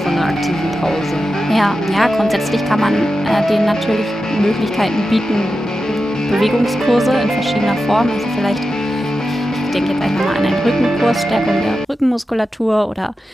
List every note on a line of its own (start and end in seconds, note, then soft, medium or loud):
0.04 0.33 G2 medium
0.04 0.33 D3 medium
0.04 0.36 G5 loud
0.36 0.51 G2 medium
0.36 0.51 D3 medium
0.36 0.52 F#5 medium
0.52 0.81 G2 medium
0.52 0.81 E3 medium
0.52 0.85 F#5 medium
0.84 0.99 G2 medium
0.84 0.99 E3 medium
0.84 1.01 F#5 medium
1.01 1.29 G2 medium
1.01 1.30 D3 medium
1.33 1.47 G2 medium
1.33 1.48 D3 medium
1.33 1.83 A4 medium
1.50 1.78 G2 medium
1.50 1.78 E3 medium
1.81 1.96 G2 medium
1.81 1.96 E3 medium
1.81 2.00 G4 medium
1.97 2.26 D3 medium
1.97 2.26 A3 medium
1.97 2.31 E5 loud
2.30 2.44 D3 medium
2.30 2.44 A3 medium
2.30 2.47 D5 medium
2.45 2.74 D3 medium
2.45 2.74 B3 medium
2.45 2.78 D5 medium
2.78 2.92 D3 medium
2.78 2.92 B3 medium
2.78 3.23 D5 medium
2.93 3.22 G2 medium
2.93 3.23 D3 medium
3.26 3.40 G2 medium
3.26 3.41 D3 medium
3.26 3.76 E5 loud
3.42 3.70 G2 medium
3.42 3.71 E3 medium
3.74 3.88 G2 medium
3.74 3.89 E3 medium
3.74 5.32 C#5 medium
3.91 4.19 A2 medium
3.91 4.19 E3 medium
4.23 4.37 A2 medium
4.23 4.37 E3 medium
4.39 4.67 A2 medium
4.39 4.67 F#3 medium
4.71 4.85 A2 medium
4.71 4.85 F#3 medium
4.87 5.15 A2 medium
4.87 5.16 E3 medium
5.18 5.33 A2 medium
5.18 5.33 E3 medium
5.34 5.63 A2 medium
5.34 5.64 F#3 medium
5.67 5.81 A2 medium
5.67 5.82 F#3 medium
5.83 6.11 D3 medium
5.83 6.12 A3 medium
6.15 6.29 D3 medium
6.15 6.30 A3 medium
6.31 6.60 D3 medium
6.31 6.60 B3 medium
6.31 6.47 A4 medium
6.31 6.48 C5 medium
6.48 6.63 A4 medium
6.48 6.64 C5 medium
6.64 6.78 D3 medium
6.64 6.78 B3 medium
6.64 6.79 A4 medium
6.64 6.80 C5 medium
6.79 7.08 D3 medium
6.79 7.08 A3 medium
6.79 6.95 A4 medium
6.79 6.96 D5 medium
6.97 7.11 A4 medium
6.97 7.12 D5 medium
7.11 7.26 D3 medium
7.11 7.26 A3 medium
7.11 7.28 A4 medium
7.11 7.28 D5 medium
7.27 7.56 D3 medium
7.27 7.56 B3 medium
7.27 7.43 C5 medium
7.27 7.44 F5 medium
7.45 7.60 C5 medium
7.45 7.60 F5 medium
7.60 7.74 D3 medium
7.60 7.74 B3 medium
7.60 7.76 C5 medium
7.60 7.77 F5 medium
7.76 8.05 D3 medium
7.76 8.05 A3 medium
7.76 8.70 D5 medium
8.08 8.22 D3 medium
8.08 8.23 A3 medium
8.24 8.53 D3 medium
8.24 8.53 B3 medium
8.56 8.70 D3 medium
8.56 8.71 B3 medium
8.71 9.01 D3 medium
8.71 9.01 A3 medium
9.04 9.18 D3 medium
9.04 9.19 A3 medium
9.20 9.49 D3 medium
9.20 9.49 B3 medium
9.52 9.67 D3 medium
9.52 9.67 B3 medium
9.68 9.97 G2 medium
9.68 9.98 D3 medium
10.01 10.15 G2 medium
10.01 10.15 D3 medium
10.17 10.45 G2 medium
10.17 10.46 E3 loud
10.17 10.33 A4 medium
10.17 10.34 D5 medium
10.35 10.49 A4 medium
10.35 10.50 D5 medium
10.48 10.63 G2 medium
10.48 10.63 E3 medium
10.48 10.65 A4 medium
10.48 10.66 D5 medium
10.64 10.93 G2 medium
10.64 10.94 D3 medium
10.64 10.81 A4 medium
10.64 10.82 D5 medium
10.84 10.97 A4 medium
10.84 10.98 D5 medium
10.96 11.11 G2 medium
10.96 11.12 D3 medium
10.96 11.13 A4 medium
10.96 11.14 D5 medium
11.13 11.42 G2 medium
11.13 11.42 E3 medium
11.13 11.29 D5 medium
11.13 11.30 F5 medium
11.32 11.46 D5 medium
11.32 11.46 F5 medium
11.44 11.59 G2 medium
11.44 11.59 E3 medium
11.44 11.61 D5 medium
11.48 11.62 F5 medium
11.61 11.85 D3 medium
11.61 11.85 A3 medium
11.61 11.85 D5 medium